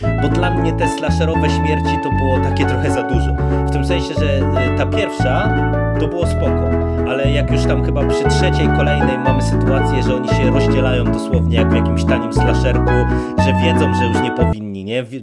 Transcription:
0.03 fingered electric bass A1, steel pan E5
0.18 steel pan F#5
0.30 steel pan C#4 E4 A4
0.43 steel pan G#5
0.56 steel pan C#4 E4 A4
0.82 steel pan C#4 E4 A4 A5
1.08 fingered electric bass E2, steel pan G#5
1.34 fingered electric bass E2, steel pan C#4 E4 A4 A5
1.42 steel pan A5
1.47 steel pan C#4 E4 A4 A5
1.58 steel pan A5
1.64 steel pan A5
1.73 steel pan A5
1.84 steel pan C#4 E4 A4 A5
1.95 steel pan A5
2.02 steel pan A5
2.08 fingered electric bass F#1, steel pan A5
2.15 steel pan A5
2.24 steel pan A5
2.31 steel pan A5
2.35 steel pan C#4 F#4 A4
2.39 steel pan A5
2.51 steel pan G#5
2.61 steel pan C#4 F#4 A4 F#5
2.87 steel pan C#4 F#4 A4 F#5
2.97 steel pan F#5
3.04 steel pan F#5
3.13 fingered electric bass C#2, steel pan F#5
3.21 steel pan F#5
3.30 steel pan F#5
3.36 fingered electric bass C#2, steel pan C#4 F#4 A4 F#5
3.44 steel pan F#5
3.51 steel pan C#4 F#4 A4 F#5
3.59 steel pan F#5
3.66 steel pan F#5
3.75 steel pan F#5
3.89 steel pan C#4 F#4 A4
4.16 fingered electric bass F#1, steel pan D5
4.41 steel pan D4 F#4 A4
4.56 steel pan E5
4.66 steel pan D4 F#4 A4
4.92 steel pan D4 F#4 A4 E5
5.20 fingered electric bass A1, steel pan F#5
5.28 steel pan F#5
5.36 steel pan F#5
5.42 fingered electric bass A1, steel pan D4 F#4 A4 F#5
5.50 steel pan F#5
5.56 steel pan D4 F#4 A4 F#5
5.73 steel pan D5
5.95 steel pan D4 F#4 G#4
6.22 fingered electric bass E1, steel pan E5
6.30 steel pan E5
6.38 steel pan E5
6.44 steel pan B3 E4 G#4 E5
6.51 steel pan E5
6.58 steel pan E5
6.66 steel pan E5
6.71 steel pan B3 E4 G#4 E5
6.81 steel pan E5
6.89 steel pan E5
6.98 steel pan B3 E4 G#4 E5
7.06 steel pan E5
7.13 steel pan E5
7.20 steel pan E5
7.24 fingered electric bass B1, steel pan E5
7.33 steel pan E5
7.40 steel pan E5
7.49 fingered electric bass B1, steel pan B3 E4 G#4 E5
7.57 steel pan E5
7.64 steel pan B3 E4 G#4
8.01 steel pan B3 E4 G#4
8.09 steel pan G#4 E5
8.25 fingered electric bass D2, steel pan A4 F#5
8.33 steel pan F#5
8.39 steel pan A3 D4 F#4 F#5
8.46 steel pan F#5
8.55 steel pan F#5
8.63 steel pan A3 D4 F#4 F#5
8.69 steel pan F#5
8.76 steel pan F#5
8.87 steel pan F#5
9.00 steel pan A3 D4 F#4 B4 G#5
9.25 fingered electric bass A1, steel pan D5 A5
9.52 steel pan A3 D4 F#4
9.66 steel pan A3 D4 F#4
9.77 steel pan A4 F#5
10.05 steel pan A3 D4 F#4
10.28 fingered electric bass A1, steel pan A4 E5
10.42 steel pan A3 C#4 E4
10.54 steel pan G#4 E5
10.68 steel pan A3 C#4 E4
11.06 steel pan A3 C#4 E4
11.33 fingered electric bass E2
11.57 steel pan A3 C#4 F#4
11.71 steel pan A3 C#4 E4
12.07 steel pan A3 C#4 E4
12.36 fingered electric bass B1, steel pan A4 F#5
12.47 steel pan B3 D#4 F#4
12.74 steel pan B3 D#4 F#4
12.87 steel pan B4 G#5
13.10 steel pan B3 D#4 F#4
13.38 fingered electric bass F#2, steel pan D#5 A5
13.48 steel pan A5
13.55 steel pan A5
13.61 steel pan B3 D#4 F#4 A5
13.70 steel pan A5
13.75 steel pan B3 D#4 F#4 A5
13.83 steel pan A5
13.92 steel pan A5
13.99 steel pan A5
14.14 steel pan B3 D#4 F#4 A4 F#5
14.39 fingered electric bass E2, steel pan A4 E5
14.48 steel pan E5

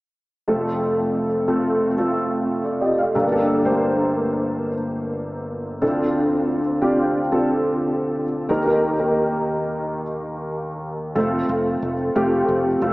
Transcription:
0.48 grand piano F1 F2 A3 C4 F4 A4
1.48 grand piano A3 C4 F4 A4
1.98 grand piano A3 C4 F4 A4
2.65 grand piano F4 D5
2.81 grand piano G4 D#5
2.98 grand piano A4 F5
3.15 grand piano G1 G2 A#3 D4 G4 A4
3.32 grand piano A#3 D4 G4 A4
3.65 grand piano A3 D4 G4 C5
3.71 grand piano A#3
5.82 grand piano D2 D3 C4 D4 E4 A4
5.88 grand piano F4
6.82 grand piano C4 D4 F4 G4
7.32 grand piano C4 D4 F4 A4
8.49 grand piano D#2 D#3 A#3 D#4 G4 A#4
8.66 grand piano A#3 D#4 G4 A#4
8.99 grand piano A#3 D#4 G4 A#4
11.15 fingered electric bass F1, grand piano A3 C4 F4 A4
11.49 fingered electric bass F1
11.82 fingered electric bass F1
12.15 fingered electric bass F1, grand piano A3 C4 F4 G4
12.48 fingered electric bass F1
12.82 fingered electric bass F1, grand piano A3 C4 F4 A4

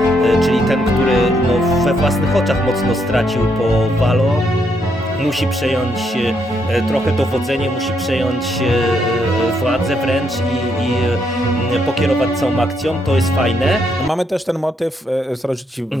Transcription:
Already playing: harp F2 F4, cello section A3, clarinet C4, french horn section A4, oboe C5, flute F5
0.03 double bass section F1, viola section C4, harp A4, violin section C5 F5 A5
0.20 harp F5
0.31 double bass section F1, viola section A3, violin section C5 F5 A5, harp A5
0.46 harp C6
0.58 double bass section F1, cello section G3, clarinet B3, french horn section G4, violin section C5 F5 A5, harp F5
0.73 cello section A3, clarinet C4, french horn section A4
0.86 double bass section F1, harp C3, cello section G3, clarinet B3, viola section D4, french horn section G4, violin section C5 F5 A5
1.13 double bass section F1, viola section C4, violin section C5 F5 A5, harp C5
1.29 harp F5
1.42 double bass section F1, cello section F3, clarinet A3, french horn section F4, violin section C5 F5 A5, harp A5
1.57 harp C6
1.70 double bass section F1, violin section C5 F5 A5, harp F5
1.85 harp C5
1.97 double bass section G1, harp G2, cello section D3, clarinet G3, viola section B3, french horn section D4, violin section B4 D5 G5, oboe B4, flute D5
2.12 harp D4
2.25 double bass section G1, violin section B4 D5 G5, harp B4
2.40 harp D5
2.53 double bass section G1, cello section G3, clarinet B3, viola section D4, french horn section G4, violin section B4 D5 G5, harp G5
2.69 harp B5
2.82 double bass section G1, violin section B4 D5 G5, harp D5
2.97 cello section B3, clarinet D4, french horn section B4, harp B4
3.09 double bass section A1, harp A2, timpani A2, cello section A3, viola section C#4, clarinet C#4, french horn section A4, oboe C#5, violin section C#5 E5, flute E5
3.20 timpani A2
3.26 harp C#4
3.35 timpani A2
3.40 double bass section A1, timpani A2, harp A4, violin section C#5 E5
3.51 timpani A2
3.55 timpani A2, harp C#5
3.66 double bass section A1, timpani A2, cello section C#4, violin section C#5 F#5, harp E5
3.75 timpani A2
3.83 timpani A2, harp A5
3.91 timpani A2
3.97 double bass section A1, timpani A2, harp C#5, violin section C#5 E5
4.07 harp F#2, timpani A2
4.12 timpani A2, harp C#4 A4
4.17 harp F#4
4.22 harp A4, violin section C#5 F#5
4.26 double bass section F#2, cello section F#4, viola section A4 C#5, violin section F#5
4.41 double bass section F#2, viola section C#4
4.54 double bass section F#2, viola section F#4
4.82 double bass section F#2, cello section E4, viola section A4, violin section E5
4.96 double bass section F#2, viola section C#4
5.10 double bass section F#2, viola section F#4
5.23 cello section D4, violin section D5
5.37 double bass section F#2, cello section C#4, viola section A4, violin section C#5
5.65 double bass section F#2, viola section F#4
5.79 double bass section F#2, viola section C#4
5.93 double bass section F#2, cello section A3, violin section A4, viola section A4
6.21 double bass section F#2, viola section F#4
6.33 double bass section F#2, cello section G#3, viola section C#4, violin section G#4
6.48 double bass section F#2, cello section A3, viola section A4, violin section A4
6.62 double bass section F#2, viola section C#4
6.76 double bass section F#2, cello section A3, viola section F#4, violin section A4
7.03 double bass section F#2, viola section A4
7.17 double bass section F#2, viola section C#4
7.31 double bass section F#2, cello section B3, viola section F#4, violin section B4
7.58 double bass section F#2, cello section C#4, viola section A4, violin section C#5
7.85 double bass section F#2, viola section F#4
7.99 double bass section F#2, viola section C#4
8.12 double bass section F#2, cello section C#4, viola section A4, violin section C#5
8.40 double bass section F#2, viola section F#4
8.50 harp F#2, viola section C#4
8.55 double bass section F#2, harp D3
8.59 harp F#4
8.64 harp B4
8.68 timpani F#2, double bass section F#2, cello section F#4, viola section B4, violin section D5 F#5
8.82 double bass section F#2, viola section D4
8.96 double bass section F#2, viola section F#4
9.23 double bass section F#2, cello section E4, viola section B4, violin section E5
9.37 double bass section F#2, viola section D4
9.51 double bass section F#2, viola section F#4
9.65 cello section D4, violin section D5
9.78 double bass section F#2, cello section C#4, viola section B4, violin section C#5
10.05 double bass section F#2, viola section F#4
10.20 double bass section F#2, viola section D4
10.33 double bass section F#2, cello section B3, viola section B4, violin section B4
10.61 double bass section F#2, viola section F#4
10.73 double bass section F#2, cello section A3, viola section D4, violin section A4
10.86 double bass section F#2, cello section B3, violin section B4, viola section B4
11.01 double bass section F#2, viola section D4
11.13 double bass section F#2, cello section B3, viola section F#4, violin section B4
11.42 double bass section F#2, viola section B4
11.56 double bass section F#2, viola section D4
11.69 double bass section F#2, cello section C#4, viola section F#4, violin section C#5
11.97 double bass section F#2, cello section D4, viola section B4, violin section D5
12.25 double bass section F#2, viola section F#4
12.39 double bass section F#2, viola section D4
12.53 double bass section F#2, viola section B4
12.80 double bass section F#2, viola section F#4
12.90 harp F#2
12.94 double bass section F#2, harp C#4, viola section D4
12.98 harp F#4
13.03 timpani F#2, harp A3
13.07 double bass section F#2, cello section C#4, viola section A4 C#5, violin section C#5 F#5
13.21 double bass section F#2, viola section C#4
13.36 double bass section F#2, viola section F#4
13.61 double bass section F#2, cello section F#4, viola section A4, violin section F#5
13.77 double bass section F#2, viola section C#4
13.90 double bass section F#2, viola section F#4
14.04 cello section E4, violin section E5

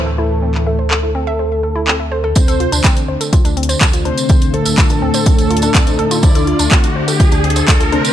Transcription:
Already playing: detuned saw bass D2, analog synth pad A2 E3 A3
0.06 synth pluck A4
0.18 synth pluck E4, analog synth lead A4
0.42 synth pluck C4
0.55 clap
0.67 analog synth lead A4, synth pluck E5
0.79 synth pluck C5
0.91 synth pluck A4, clap
1.03 synth pluck E4
1.15 synth pluck C4
1.27 synth pluck E5
1.39 synth pluck C5
1.63 synth pluck A4
1.76 synth pluck E4
1.87 synth pluck C4, clap
2.00 synth pluck E5
2.12 synth pluck C5
2.24 synth pluck A4
2.35 synth drone D3 A3, analog synth lead C4, synth pluck C5, analog polysynth C5, kick, closed hi-hat, tambourine, riser
2.48 synth pluck A4, closed hi-hat, tambourine
2.60 synth pluck F4, closed hi-hat
2.72 detuned saw bass D2, analog synth pad D3 A3 D4, synth pluck D4, closed hi-hat, tambourine
2.84 synth pluck C4, kick, clap, closed hi-hat, tambourine
2.97 closed hi-hat, tambourine
3.08 detuned saw bass D2, synth pluck C5
3.21 synth pluck A4, closed hi-hat, tambourine
3.33 synth pluck F4, kick, closed hi-hat, tambourine
3.45 detuned saw bass D2, synth pluck D4, closed hi-hat, tambourine
3.57 synth pluck C4, closed hi-hat
3.63 closed hi-hat
3.69 synth pluck C5, closed hi-hat, tambourine
3.81 detuned saw bass D2, synth pluck A4, kick, clap, closed hi-hat, tambourine
3.93 synth pluck F4, closed hi-hat, tambourine
4.05 analog synth lead C4, synth pluck D4, analog polysynth C5, closed hi-hat
4.18 closed hi-hat, tambourine
4.29 detuned saw bass D2, synth pluck C4, kick, closed hi-hat, tambourine
4.42 closed hi-hat, tambourine
4.54 analog synth lead A3, analog polysynth A4, synth pluck C5, closed hi-hat
4.65 detuned saw bass D2, analog synth pad D3 A3 D4, synth pluck A4, closed hi-hat, tambourine
4.78 synth pluck F4, kick, clap, closed hi-hat, tambourine
4.90 synth pluck D4, closed hi-hat, tambourine
5.02 detuned saw bass D2, synth pluck C4
5.14 synth pluck C5, closed hi-hat, tambourine
5.26 synth pluck A4, kick, closed hi-hat, tambourine
5.38 detuned saw bass D2, closed hi-hat, tambourine
5.50 synth pluck F4, closed hi-hat
5.57 closed hi-hat
5.62 synth pluck D4, closed hi-hat, tambourine
5.74 detuned saw bass D2, synth pluck C4, kick, clap, closed hi-hat, tambourine
5.87 synth pluck C5, closed hi-hat, tambourine
5.99 synth pluck A4, closed hi-hat
6.11 synth pluck F4, closed hi-hat, tambourine
6.23 detuned saw bass D2, analog synth lead D4, synth pluck C5, analog polysynth D5, kick, closed hi-hat, tambourine
6.35 synth pluck A4, closed hi-hat, tambourine
6.47 synth pluck F4, closed hi-hat
6.59 detuned saw bass D2, analog synth pad D3 A3 D4, synth pluck D4, closed hi-hat, tambourine
6.71 synth pluck C4, kick, clap, closed hi-hat
6.84 closed hi-hat, tambourine
6.96 detuned saw bass D2, synth pluck C5
7.08 synth pluck A4, closed hi-hat, tambourine
7.20 synth pluck F4, kick, closed hi-hat, tambourine
7.32 detuned saw bass D2, synth pluck D4, closed hi-hat, tambourine
7.44 synth pluck C4, closed hi-hat
7.50 closed hi-hat
7.56 synth pluck C5, closed hi-hat, tambourine
7.68 detuned saw bass D2, synth pluck A4, kick, clap, closed hi-hat, tambourine
7.80 synth pluck F4, closed hi-hat, tambourine
7.92 analog synth lead C4, synth pluck D4, analog polysynth C5, closed hi-hat
8.05 closed hi-hat, tambourine

